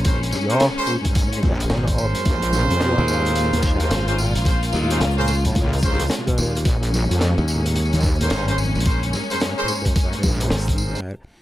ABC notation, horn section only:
X:1
M:4/4
L:1/16
Q:"Swing 16ths" 1/4=109
K:Bbm
V:1 name="Horn section"
[DABc] z2 [DABc] z [DABc] z4 z [DABc]4- [DABc]- | [DABc]8- [DABc]3 [DABc]2 [DABc] z2 | [DABc] z2 [DABc] z [DABc] z4 [DABc] z4 z | z8 z3 [DABc]2 [DABc] z2 |
[DABc] z2 [DABc] z [DABc] z4 z [DABc]4- [DABc] |]